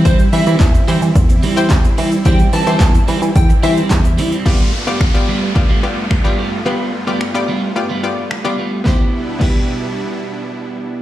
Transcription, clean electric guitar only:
\new Staff \with { instrumentName = "Clean electric guitar" } { \time 4/4 \key c \major \tempo 4 = 109 <g c' e'>8 <g c' e'>16 <g c' e'>16 r8 <g c' e'>8 r8 <g c' e'>16 <g c' e'>16 r8 <g c' e'>8 | <g c' e'>8 <g c' e'>16 <g c' e'>16 r8 <g c' e'>8 r8 <g c' e'>16 <g c' e'>16 r8 <g c' e'>16 <g c' e'>16 | <g b f'>8 r16 <g b f'>16 r8 <g b f'>8 r16 <g b f'>8 r8 <g b f'>16 <g b f'>8 | <g b f'>8 r16 <g b f'>16 r8 <g b f'>8 r16 <g b f'>8 r8 <g b f'>16 <g b f'>8 |
<b e' g'>16 r8. <b e' g'>2. | }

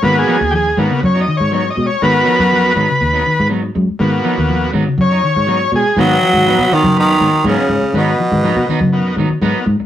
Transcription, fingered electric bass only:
\new Staff \with { instrumentName = "Fingered electric bass" } { \clef bass \time 4/4 \key gis \dorian \tempo 4 = 121 gis,8 r16 dis,8. gis,16 r16 fis,8 r16 gis,8. b,16 r16 | gis,8 r16 fis,8. gis,16 r16 dis,8 r16 gis,8. fis,16 r16 | gis,8 r16 dis,8. gis,16 r16 fis,8 r16 gis,8. b,16 r16 | gis,8 r16 gis,8 b,16 r16 fis,8. gis,16 r16 gis,16 r16 gis,16 r16 |
gis,8 r16 gis,8 b,16 r16 fis,8. gis,16 r16 gis,16 r16 gis,16 r16 | }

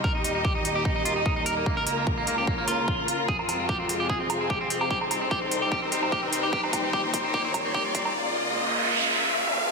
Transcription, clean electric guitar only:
\new Staff \with { instrumentName = "Clean electric guitar" } { \time 4/4 \key ees \mixolydian \tempo 4 = 148 bes'16 ees'16 ees'16 ees'16 g'16 ees'16 ees'16 g'16 ees'16 ees'16 f'16 ees'16 ees'16 ees'16 bes'16 bes16 | bes16 bes'16 bes16 bes16 r16 bes16 bes16 g'16 bes16 bes16 f'4~ f'16 r16 | aes'16 c'16 c'16 c'16 g'16 c'16 c'16 g'16 aes'16 c'16 c'16 c'16 g'16 c'16 c'16 g'16 | g'16 c'16 c'16 c'16 g'16 c'16 c'16 g'16 g'16 c'16 c'16 c'16 g'16 c'16 c'16 g'16 |
g'16 c'16 c'16 c'16 g'16 c'16 c'16 c'16 g'16 c'16 c'16 c'16 g'16 c'16 c'16 c'16 | r1 | }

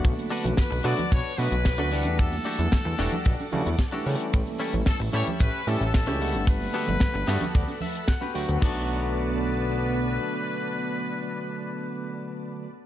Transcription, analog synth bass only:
\new Staff \with { instrumentName = "Analog synth bass" } { \clef bass \time 4/4 \key b \minor \tempo 4 = 112 b,,16 r8 b,,16 r16 b,,16 b,16 r16 b,,16 r16 b,16 b,,8 d,8 e,16~ | e,8 r16 e,16 r16 e,16 e,,16 r16 b,,16 r16 cis16 e,16 r8 cis16 r16 | a,,16 r8 a,,16 r16 a,,16 a,16 r16 a,,16 r16 a,16 a,,8 cis,8 g,,16~ | g,,8 r16 g,,16 r16 g,,16 g,16 r16 d,16 r4 r16 d,16 d,16 |
b,,2. r4 | r1 | }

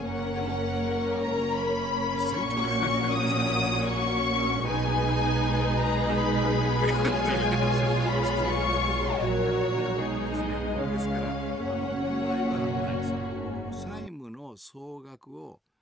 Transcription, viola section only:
\new Staff \with { instrumentName = "Viola section" } { \time 3/4 \key fis \major \tempo 4 = 78 << { cis'2.~ | cis'2. | dis'2. | eis'2. |
fis'4 dis'4 cis'4~ | cis'2~ cis'8. r16 | } \\ { ais2.~ | ais2. | gis2.~ | gis2. |
fis4 gis2 | ais2~ ais8. r16 | } >> }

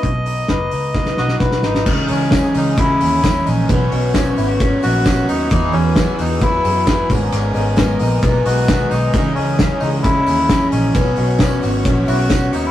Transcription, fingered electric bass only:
\new Staff \with { instrumentName = "Fingered electric bass" } { \clef bass \time 4/4 \key b \major \tempo 4 = 132 b,,4 fis,,8 cis,4 b,,8 b,,8 gis,,8 | \key cis \dorian cis,8 cis,8. r16 cis,4 dis,4 ais,,8 | b,,8 b,,4 gis,,4 ais,,4 dis,8 | e,8 e,8. r16 e,4 fis,4 gis,,8 |
gis,,8 gis,,4 ais,,8 b,,8 b,,4 b,,8 | r8 cis,8. r16 cis,4 dis,4 ais,,8 | b,,8 b,,4 gis,,8 ais,,8 b,,4 dis,8 | }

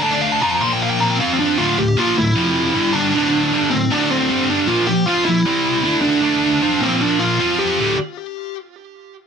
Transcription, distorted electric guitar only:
\new Staff \with { instrumentName = "Distorted electric guitar" } { \clef bass \time 4/4 \key d \minor \tempo 4 = 155 <d a d'>4 <f c' f'>8 <bes, f bes>4. <f c' f'>4 | <d, a, d>8 <d, a,>8 <bes, f bes>8 <d, a,>8 <f, c f>4 <g, d g>4 | <d, a, d>4 <g, d g>8 <d, a,>8 <d, a, d>4 <g, d g>4 | <bes, f bes>8 <bes, f>8 <f c' f'>8 <bes, f>8 <c g c'>4 <d a d'>4 |
<d a d'>4 <f c' f'>8 <bes, f bes>4. <f c' f'>4 | <d, a, d>8 r2. r8 | }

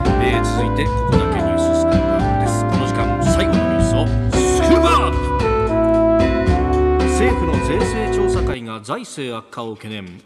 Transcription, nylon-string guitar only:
\new Staff \with { instrumentName = "Nylon-string guitar" } { \time 4/4 \key a \minor \tempo 4 = 112 << { <g c' d'>4. r8 <g c' d'>4. <g c' d'>8~ | <g c' d'>4 <g c' d'>4 <g c' d'>8 <g b cis'>4. | <c' fis' b'>2 <c' fis' b'>4. <c' fis' b'>8~ | <c' fis' b'>4 <c' fis' b'>4 <c' fis' b'>8 <c' fis' b'>4. | } \\ { a,2 e2 | a,2 e4 r4 | d2 a,2 | d2 a,2 | } >> }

